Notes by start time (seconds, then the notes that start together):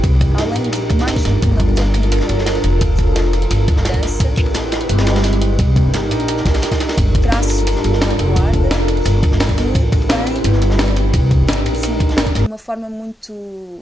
Already playing: G4
0.04 C2 D4 D#4 A#4, kick, closed hi-hat, ride
0.21 kick, closed hi-hat, ride
0.30 G1
0.38 snare, closed hi-hat, ride
0.56 A#1, closed hi-hat, ride
0.64 closed hi-hat
0.73 closed hi-hat, ride
0.89 kick, closed hi-hat, ride
0.99 snare, closed hi-hat
1.07 G1, snare, closed hi-hat, ride
1.16 kick, closed hi-hat
1.25 G1, snare, closed hi-hat, ride
1.42 G1 F4 A4, kick, closed hi-hat, ride
1.60 kick, closed hi-hat, ride
1.68 ride
1.77 snare, closed hi-hat, ride
1.94 closed hi-hat, ride
2.03 closed hi-hat
2.12 closed hi-hat, ride
2.20 snare
2.29 G1, closed hi-hat, ride
2.38 snare
2.46 snare, closed hi-hat, ride
2.55 closed hi-hat
2.64 F1, closed hi-hat, ride
2.81 kick, closed hi-hat, ride
2.99 kick, closed hi-hat, ride
3.16 snare, closed hi-hat, ride
3.33 closed hi-hat, ride
3.42 closed hi-hat
3.51 G1, closed hi-hat, ride
3.68 D2, kick, closed hi-hat, ride
3.76 G1, snare
3.85 snare, closed hi-hat, ride
3.94 kick, closed hi-hat
4.03 snare, closed hi-hat, ride
4.20 A1 C4 E4 G4 B4, kick, closed hi-hat, ride
4.37 kick, closed hi-hat, ride
4.46 ride
4.54 snare, closed hi-hat, ride
4.72 snare, closed hi-hat, ride
4.81 closed hi-hat
4.89 G1, closed hi-hat, ride
4.98 snare, ride
5.07 snare, closed hi-hat, ride
5.16 snare, ride
5.23 snare, closed hi-hat, ride
5.33 closed hi-hat
5.42 closed hi-hat, ride
5.59 C2 D4 D#4 G4 A#4, kick, closed hi-hat, ride
5.76 kick, closed hi-hat, ride
5.85 G1
5.94 snare, closed hi-hat, ride
6.11 A#1, closed hi-hat, ride
6.20 closed hi-hat
6.28 closed hi-hat, ride
6.37 snare
6.45 A#1, kick, snare, closed hi-hat, ride
6.54 snare, closed hi-hat, ride
6.62 snare, closed hi-hat, ride
6.72 kick, snare, closed hi-hat, ride
6.80 snare, closed hi-hat, ride
6.89 snare, ride
6.98 G1 D4 F4 A4 A#4, kick, closed hi-hat, ride
7.15 kick, closed hi-hat, ride
7.23 ride
7.32 snare, closed hi-hat, ride
7.50 closed hi-hat, ride
7.58 closed hi-hat
7.67 closed hi-hat, ride
7.76 snare
7.84 G1, closed hi-hat, ride
7.93 snare
8.01 snare, closed hi-hat, ride
8.11 closed hi-hat
8.19 F1, closed hi-hat, ride
8.36 kick, closed hi-hat, ride
8.53 kick, closed hi-hat, ride
8.71 snare, closed hi-hat, ride
8.88 closed hi-hat, ride
8.97 closed hi-hat
9.05 G1, closed hi-hat, ride
9.23 D2, kick, closed hi-hat, ride
9.32 G1, snare
9.40 snare, closed hi-hat, ride
9.49 kick, closed hi-hat
9.58 snare, closed hi-hat, ride
9.75 A1 C4 E4 G4 B4, kick, closed hi-hat, ride
9.92 kick, closed hi-hat, ride
10.02 ride
10.09 snare, closed hi-hat, ride
10.27 closed hi-hat, ride
10.36 closed hi-hat
10.44 G1, closed hi-hat, ride
10.53 snare
10.62 closed hi-hat, ride
10.71 snare
10.79 snare, closed hi-hat, ride
10.88 closed hi-hat
10.96 closed hi-hat, ride
11.13 C2 D4 D#4 A#4, kick, closed hi-hat, ride
11.31 kick, closed hi-hat, ride
11.40 G1
11.48 snare, closed hi-hat, ride
11.66 A#1, closed hi-hat, ride
11.75 closed hi-hat
11.83 closed hi-hat, ride
12.00 kick, closed hi-hat, ride
12.09 snare, closed hi-hat
12.17 G1, snare, closed hi-hat, ride
12.26 kick, closed hi-hat
12.35 G1, snare, closed hi-hat, ride